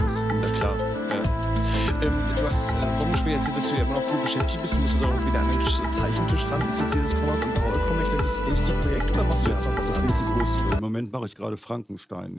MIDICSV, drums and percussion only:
0, 0, Header, 1, 3, 480
1, 0, Start_track
1, 0, Key_signature, 0, "minor"
1, 0, Tempo, 631579
1, 1907, Time_signature, 4, 2, 24, 8
1, 8202, End_track
2, 0, Start_track
2, 0, Title_t, "Udu"
2, 1561, Note_on_c, 9, 64, 101
2, 1637, Note_off_c, 9, 64, 0
2, 2042, Note_on_c, 9, 64, 72
2, 2118, Note_off_c, 9, 64, 0
2, 3719, Note_on_c, 9, 64, 87
2, 3795, Note_off_c, 9, 64, 0
2, 5401, Note_on_c, 9, 64, 91
2, 5477, Note_off_c, 9, 64, 0
2, 5879, Note_on_c, 9, 64, 78
2, 5955, Note_off_c, 9, 64, 0
2, 7568, Note_on_c, 9, 64, 80
2, 7644, Note_off_c, 9, 64, 0
2, 8202, End_track
3, 0, Start_track
3, 0, Title_t, "Drums"
3, 123, Note_on_c, 9, 82, 34
3, 199, Note_off_c, 9, 82, 0
3, 226, Note_on_c, 9, 77, 79
3, 302, Note_off_c, 9, 77, 0
3, 361, Note_on_c, 9, 46, 48
3, 362, Note_on_c, 9, 82, 67
3, 437, Note_off_c, 9, 46, 0
3, 438, Note_off_c, 9, 82, 0
3, 466, Note_on_c, 9, 37, 111
3, 466, Note_on_c, 9, 46, 58
3, 467, Note_on_c, 9, 36, 101
3, 467, Note_on_c, 9, 82, 54
3, 542, Note_off_c, 9, 37, 0
3, 542, Note_off_c, 9, 46, 0
3, 543, Note_off_c, 9, 36, 0
3, 543, Note_off_c, 9, 82, 0
3, 604, Note_on_c, 9, 82, 32
3, 680, Note_off_c, 9, 82, 0
3, 844, Note_on_c, 9, 46, 48
3, 844, Note_on_c, 9, 77, 83
3, 845, Note_on_c, 9, 82, 64
3, 920, Note_off_c, 9, 46, 0
3, 920, Note_off_c, 9, 77, 0
3, 921, Note_off_c, 9, 82, 0
3, 947, Note_on_c, 9, 36, 106
3, 947, Note_on_c, 9, 46, 60
3, 947, Note_on_c, 9, 82, 59
3, 1023, Note_off_c, 9, 36, 0
3, 1023, Note_off_c, 9, 46, 0
3, 1023, Note_off_c, 9, 82, 0
3, 1084, Note_on_c, 9, 82, 32
3, 1160, Note_off_c, 9, 82, 0
3, 1188, Note_on_c, 9, 46, 55
3, 1264, Note_off_c, 9, 46, 0
3, 1325, Note_on_c, 9, 46, 48
3, 1326, Note_on_c, 9, 82, 65
3, 1401, Note_off_c, 9, 46, 0
3, 1402, Note_off_c, 9, 82, 0
3, 1427, Note_on_c, 9, 36, 111
3, 1428, Note_on_c, 9, 37, 107
3, 1428, Note_on_c, 9, 46, 59
3, 1428, Note_on_c, 9, 77, 80
3, 1429, Note_on_c, 9, 82, 55
3, 1503, Note_off_c, 9, 36, 0
3, 1504, Note_off_c, 9, 37, 0
3, 1504, Note_off_c, 9, 46, 0
3, 1504, Note_off_c, 9, 77, 0
3, 1505, Note_off_c, 9, 82, 0
3, 1564, Note_on_c, 9, 82, 33
3, 1640, Note_off_c, 9, 82, 0
3, 1804, Note_on_c, 9, 46, 48
3, 1804, Note_on_c, 9, 82, 71
3, 1880, Note_off_c, 9, 46, 0
3, 1880, Note_off_c, 9, 82, 0
3, 1907, Note_on_c, 9, 36, 108
3, 1907, Note_on_c, 9, 46, 53
3, 1908, Note_on_c, 9, 82, 56
3, 1983, Note_off_c, 9, 36, 0
3, 1983, Note_off_c, 9, 46, 0
3, 1984, Note_off_c, 9, 82, 0
3, 2042, Note_on_c, 9, 77, 75
3, 2043, Note_on_c, 9, 82, 35
3, 2118, Note_off_c, 9, 77, 0
3, 2119, Note_off_c, 9, 82, 0
3, 2281, Note_on_c, 9, 46, 47
3, 2282, Note_on_c, 9, 82, 71
3, 2357, Note_off_c, 9, 46, 0
3, 2358, Note_off_c, 9, 82, 0
3, 2386, Note_on_c, 9, 36, 110
3, 2386, Note_on_c, 9, 37, 108
3, 2386, Note_on_c, 9, 46, 61
3, 2386, Note_on_c, 9, 82, 58
3, 2462, Note_off_c, 9, 36, 0
3, 2462, Note_off_c, 9, 37, 0
3, 2462, Note_off_c, 9, 46, 0
3, 2462, Note_off_c, 9, 82, 0
3, 2524, Note_on_c, 9, 82, 33
3, 2600, Note_off_c, 9, 82, 0
3, 2627, Note_on_c, 9, 77, 78
3, 2703, Note_off_c, 9, 77, 0
3, 2763, Note_on_c, 9, 46, 45
3, 2763, Note_on_c, 9, 82, 73
3, 2839, Note_off_c, 9, 46, 0
3, 2839, Note_off_c, 9, 82, 0
3, 2866, Note_on_c, 9, 36, 106
3, 2866, Note_on_c, 9, 46, 57
3, 2867, Note_on_c, 9, 82, 60
3, 2942, Note_off_c, 9, 36, 0
3, 2942, Note_off_c, 9, 46, 0
3, 2943, Note_off_c, 9, 82, 0
3, 3004, Note_on_c, 9, 82, 36
3, 3080, Note_off_c, 9, 82, 0
3, 3104, Note_on_c, 9, 46, 55
3, 3180, Note_off_c, 9, 46, 0
3, 3239, Note_on_c, 9, 46, 47
3, 3239, Note_on_c, 9, 77, 79
3, 3239, Note_on_c, 9, 82, 70
3, 3315, Note_off_c, 9, 46, 0
3, 3315, Note_off_c, 9, 77, 0
3, 3315, Note_off_c, 9, 82, 0
3, 3345, Note_on_c, 9, 36, 113
3, 3346, Note_on_c, 9, 37, 110
3, 3346, Note_on_c, 9, 46, 60
3, 3346, Note_on_c, 9, 82, 60
3, 3421, Note_off_c, 9, 36, 0
3, 3422, Note_off_c, 9, 37, 0
3, 3422, Note_off_c, 9, 46, 0
3, 3422, Note_off_c, 9, 82, 0
3, 3482, Note_on_c, 9, 82, 34
3, 3558, Note_off_c, 9, 82, 0
3, 3721, Note_on_c, 9, 46, 47
3, 3722, Note_on_c, 9, 82, 70
3, 3797, Note_off_c, 9, 46, 0
3, 3798, Note_off_c, 9, 82, 0
3, 3825, Note_on_c, 9, 36, 109
3, 3826, Note_on_c, 9, 46, 52
3, 3826, Note_on_c, 9, 77, 74
3, 3826, Note_on_c, 9, 82, 58
3, 3901, Note_off_c, 9, 36, 0
3, 3902, Note_off_c, 9, 46, 0
3, 3902, Note_off_c, 9, 77, 0
3, 3902, Note_off_c, 9, 82, 0
3, 3962, Note_on_c, 9, 82, 35
3, 4038, Note_off_c, 9, 82, 0
3, 4200, Note_on_c, 9, 46, 46
3, 4201, Note_on_c, 9, 82, 71
3, 4276, Note_off_c, 9, 46, 0
3, 4277, Note_off_c, 9, 82, 0
3, 4305, Note_on_c, 9, 36, 116
3, 4307, Note_on_c, 9, 37, 106
3, 4307, Note_on_c, 9, 46, 59
3, 4307, Note_on_c, 9, 82, 61
3, 4381, Note_off_c, 9, 36, 0
3, 4383, Note_off_c, 9, 37, 0
3, 4383, Note_off_c, 9, 46, 0
3, 4383, Note_off_c, 9, 82, 0
3, 4441, Note_on_c, 9, 77, 78
3, 4442, Note_on_c, 9, 82, 35
3, 4517, Note_off_c, 9, 77, 0
3, 4518, Note_off_c, 9, 82, 0
3, 4682, Note_on_c, 9, 46, 47
3, 4682, Note_on_c, 9, 82, 74
3, 4758, Note_off_c, 9, 46, 0
3, 4758, Note_off_c, 9, 82, 0
3, 4785, Note_on_c, 9, 36, 111
3, 4786, Note_on_c, 9, 46, 52
3, 4786, Note_on_c, 9, 82, 62
3, 4861, Note_off_c, 9, 36, 0
3, 4862, Note_off_c, 9, 46, 0
3, 4862, Note_off_c, 9, 82, 0
3, 4921, Note_on_c, 9, 82, 34
3, 4997, Note_off_c, 9, 82, 0
3, 5023, Note_on_c, 9, 46, 49
3, 5023, Note_on_c, 9, 77, 72
3, 5099, Note_off_c, 9, 46, 0
3, 5099, Note_off_c, 9, 77, 0
3, 5158, Note_on_c, 9, 46, 44
3, 5158, Note_on_c, 9, 82, 73
3, 5234, Note_off_c, 9, 46, 0
3, 5234, Note_off_c, 9, 82, 0
3, 5261, Note_on_c, 9, 37, 108
3, 5261, Note_on_c, 9, 46, 52
3, 5262, Note_on_c, 9, 82, 57
3, 5265, Note_on_c, 9, 36, 110
3, 5337, Note_off_c, 9, 37, 0
3, 5337, Note_off_c, 9, 46, 0
3, 5338, Note_off_c, 9, 82, 0
3, 5341, Note_off_c, 9, 36, 0
3, 5398, Note_on_c, 9, 82, 35
3, 5474, Note_off_c, 9, 82, 0
3, 5639, Note_on_c, 9, 46, 47
3, 5639, Note_on_c, 9, 77, 80
3, 5640, Note_on_c, 9, 82, 74
3, 5715, Note_off_c, 9, 46, 0
3, 5715, Note_off_c, 9, 77, 0
3, 5716, Note_off_c, 9, 82, 0
3, 5743, Note_on_c, 9, 46, 53
3, 5744, Note_on_c, 9, 82, 58
3, 5746, Note_on_c, 9, 36, 105
3, 5819, Note_off_c, 9, 46, 0
3, 5820, Note_off_c, 9, 82, 0
3, 5822, Note_off_c, 9, 36, 0
3, 5881, Note_on_c, 9, 82, 34
3, 5957, Note_off_c, 9, 82, 0
3, 6121, Note_on_c, 9, 46, 42
3, 6121, Note_on_c, 9, 82, 74
3, 6197, Note_off_c, 9, 46, 0
3, 6197, Note_off_c, 9, 82, 0
3, 6226, Note_on_c, 9, 37, 100
3, 6226, Note_on_c, 9, 46, 57
3, 6226, Note_on_c, 9, 77, 81
3, 6226, Note_on_c, 9, 82, 60
3, 6227, Note_on_c, 9, 36, 110
3, 6302, Note_off_c, 9, 37, 0
3, 6302, Note_off_c, 9, 46, 0
3, 6302, Note_off_c, 9, 77, 0
3, 6302, Note_off_c, 9, 82, 0
3, 6303, Note_off_c, 9, 36, 0
3, 6362, Note_on_c, 9, 82, 34
3, 6438, Note_off_c, 9, 82, 0
3, 6602, Note_on_c, 9, 46, 45
3, 6602, Note_on_c, 9, 82, 71
3, 6678, Note_off_c, 9, 46, 0
3, 6678, Note_off_c, 9, 82, 0
3, 6706, Note_on_c, 9, 46, 52
3, 6707, Note_on_c, 9, 82, 54
3, 6708, Note_on_c, 9, 36, 106
3, 6782, Note_off_c, 9, 46, 0
3, 6783, Note_off_c, 9, 82, 0
3, 6784, Note_off_c, 9, 36, 0
3, 6842, Note_on_c, 9, 77, 76
3, 6843, Note_on_c, 9, 82, 34
3, 6918, Note_off_c, 9, 77, 0
3, 6919, Note_off_c, 9, 82, 0
3, 6945, Note_on_c, 9, 46, 51
3, 7021, Note_off_c, 9, 46, 0
3, 7080, Note_on_c, 9, 46, 43
3, 7081, Note_on_c, 9, 82, 69
3, 7156, Note_off_c, 9, 46, 0
3, 7157, Note_off_c, 9, 82, 0
3, 7186, Note_on_c, 9, 37, 100
3, 7186, Note_on_c, 9, 46, 56
3, 7187, Note_on_c, 9, 82, 58
3, 7188, Note_on_c, 9, 36, 107
3, 7262, Note_off_c, 9, 37, 0
3, 7262, Note_off_c, 9, 46, 0
3, 7263, Note_off_c, 9, 82, 0
3, 7264, Note_off_c, 9, 36, 0
3, 7321, Note_on_c, 9, 82, 31
3, 7397, Note_off_c, 9, 82, 0
3, 7426, Note_on_c, 9, 77, 74
3, 7502, Note_off_c, 9, 77, 0
3, 7561, Note_on_c, 9, 46, 44
3, 7562, Note_on_c, 9, 82, 73
3, 7637, Note_off_c, 9, 46, 0
3, 7638, Note_off_c, 9, 82, 0
3, 7666, Note_on_c, 9, 46, 49
3, 7667, Note_on_c, 9, 82, 56
3, 7668, Note_on_c, 9, 36, 100
3, 7742, Note_off_c, 9, 46, 0
3, 7743, Note_off_c, 9, 82, 0
3, 7744, Note_off_c, 9, 36, 0
3, 7802, Note_on_c, 9, 82, 32
3, 7878, Note_off_c, 9, 82, 0
3, 7905, Note_on_c, 9, 77, 85
3, 7981, Note_off_c, 9, 77, 0
3, 8042, Note_on_c, 9, 46, 42
3, 8042, Note_on_c, 9, 82, 68
3, 8118, Note_off_c, 9, 46, 0
3, 8118, Note_off_c, 9, 82, 0
3, 8147, Note_on_c, 9, 36, 107
3, 8147, Note_on_c, 9, 37, 100
3, 8147, Note_on_c, 9, 46, 54
3, 8148, Note_on_c, 9, 82, 59
3, 8202, Note_off_c, 9, 36, 0
3, 8202, Note_off_c, 9, 37, 0
3, 8202, Note_off_c, 9, 46, 0
3, 8202, Note_off_c, 9, 82, 0
3, 8202, End_track
0, 0, End_of_file